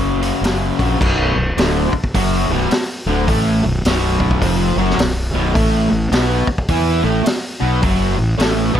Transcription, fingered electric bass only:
0.00 0.31 F#1 medium
0.41 0.70 F#1 medium
0.79 0.96 A#1 medium
1.00 1.33 B0 medium
1.36 1.56 B0 medium
1.57 1.90 D1 medium
1.93 muted fingered electric bass stroke soft
2.15 2.47 F#1 medium
2.49 2.69 B0 loud
2.72 muted fingered electric bass stroke soft
3.06 3.26 D1 loud
3.27 3.60 A1 loud
3.63 3.83 B0 medium
3.85 4.38 B0 medium
4.42 4.75 F1 medium
4.76 4.96 F#1 medium
4.98 5.31 B0 medium
5.34 5.54 B0 medium
5.56 5.88 A1 loud
5.92 6.11 A1 medium
6.11 6.45 B1 medium
6.47 muted fingered electric bass stroke soft
6.69 7.02 E2 medium
7.04 7.24 A1 medium
7.62 7.81 B1 medium
7.84 8.16 F#1 medium
8.19 8.38 A1 medium
8.39 8.72 A1 medium
8.75 8.79 B1 medium

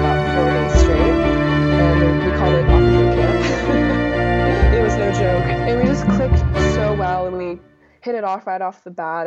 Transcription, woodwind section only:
0.00 2.64 D4 medium
0.00 2.68 F#4 medium
0.00 2.68 A4 medium
0.00 2.64 D5 medium
2.67 6.31 F3 medium
2.67 6.27 D4 medium
2.67 6.31 A#4 medium
2.67 6.27 D5 medium
6.54 6.75 D4 medium
6.54 6.75 F#4 medium
6.54 6.75 A4 medium
6.54 6.75 D5 medium

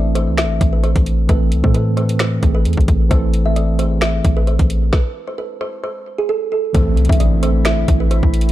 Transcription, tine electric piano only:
0.00 0.14 E3 loud
0.00 0.15 A3 loud
0.00 0.16 C4 medium
0.00 3.12 D4 medium
0.00 0.17 A4 loud
0.14 0.78 E3 medium
0.14 0.79 A3 medium
0.14 0.79 C4 medium
0.14 0.80 A4 medium
1.28 1.52 E3 loud
1.28 1.53 A3 medium
1.28 1.53 C4 medium
1.28 1.54 A4 loud
1.62 1.87 E3 medium
1.62 1.87 A3 medium
1.62 1.88 C4 medium
1.62 1.88 A4 medium
1.96 2.29 E3 medium
1.96 2.29 A3 medium
1.96 2.30 C4 medium
1.96 2.30 B4 medium
2.41 2.89 E3 medium
2.41 2.90 A3 medium
2.41 2.90 C4 medium
2.41 2.91 G#4 medium
3.09 3.34 E3 loud
3.09 3.34 A3 medium
3.09 3.35 C4 medium
3.09 3.35 A4 loud
3.44 3.69 E3 medium
3.44 3.69 A3 medium
3.44 3.70 C4 medium
3.44 3.70 A4 medium
3.78 4.42 E3 medium
3.78 4.42 A3 medium
3.78 4.43 C4 medium
3.78 4.43 G#4 medium
6.73 6.98 E3 loud
6.73 6.98 A3 loud
6.73 6.99 C4 medium
6.73 6.99 A4 loud
7.08 7.32 E3 medium
7.08 7.33 A3 medium
7.08 7.33 C4 medium
7.08 7.34 D4 medium
7.41 8.06 E3 medium
7.41 8.06 A3 medium
7.41 8.07 C4 medium
7.41 8.07 A4 medium

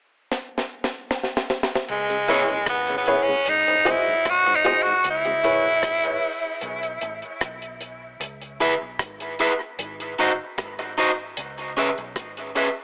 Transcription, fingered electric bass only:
1.90 2.46 C#2 loud
2.50 2.67 B1 medium
2.68 3.05 G#1 loud
3.48 3.85 G#1 medium
3.87 4.06 F#1 medium
4.26 5.01 G#1 medium
5.05 5.62 C#2 loud
5.64 5.83 B1 medium
5.83 6.21 G#1 medium
6.62 7.00 B1 loud
7.02 7.22 A1 loud
7.42 8.17 B1 loud
8.20 8.78 C#2 loud
8.81 8.99 B1 medium
9.00 9.37 G#1 medium
9.79 10.16 G#1 loud
10.19 10.38 F#1 loud
10.58 11.33 G#1 medium
11.38 11.94 C#2 loud
11.98 12.15 B1 medium
12.16 12.53 G#1 medium

